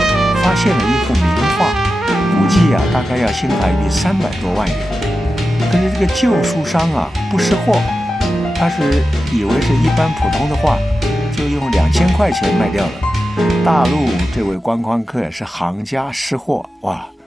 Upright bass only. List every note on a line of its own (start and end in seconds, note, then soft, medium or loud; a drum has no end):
0.08 0.42 G#1 medium
0.44 0.78 A#1 medium
0.79 1.13 C2 medium
1.13 1.48 D#2 medium
1.49 1.84 G#2 medium
1.85 2.06 G2 medium
2.08 muted upright bass stroke soft
2.20 2.55 G#2 medium
2.55 2.90 A#2 loud
2.90 3.25 F2 medium
3.26 3.47 D#2 medium
3.48 muted upright bass stroke soft
3.60 3.94 C2 medium
3.95 4.30 G#1 medium
4.30 4.66 F1 medium
4.66 5.01 G1 medium
5.02 5.23 G#1 medium
5.25 muted upright bass stroke soft
5.37 5.72 A#1 loud
5.73 6.07 C2 medium
6.07 6.42 F2 medium
6.42 6.78 G2 medium
6.78 6.90 F2 loud
6.90 7.02 D#2 medium
7.03 7.14 C2 medium
7.15 7.49 G#2 medium
7.50 7.84 A#2 medium
7.84 8.19 G#2 medium
8.20 8.33 G2 medium
8.32 8.43 F2 medium
8.43 8.55 D#2 medium
8.56 8.90 F2 medium
8.90 9.25 D2 medium
9.25 9.60 C2 medium
9.61 9.96 A#1 medium
9.97 10.18 F1 medium
10.19 muted upright bass stroke soft
10.31 10.66 G1 medium
10.66 11.01 G#1 medium
11.02 11.36 A#1 loud
11.36 11.58 C2 medium
11.59 muted upright bass stroke soft
11.72 12.07 D2 medium
12.08 12.29 D#2 medium
12.31 muted upright bass stroke soft
12.43 12.77 C2 loud
12.78 13.12 C3 medium
13.13 13.48 G#2 medium
13.49 13.83 G2 medium
13.84 14.18 D#2 medium
14.19 14.30 C2 medium
14.30 14.42 G#1 medium
14.42 14.54 F1 medium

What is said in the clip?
发现了一幅名画，估计啊，大概要新台币三百多万元。可是这个旧书商啊，不识货，他是以为是一般普通的画，就用两千块钱卖掉了。大陆这位观光客是行家识货，哇，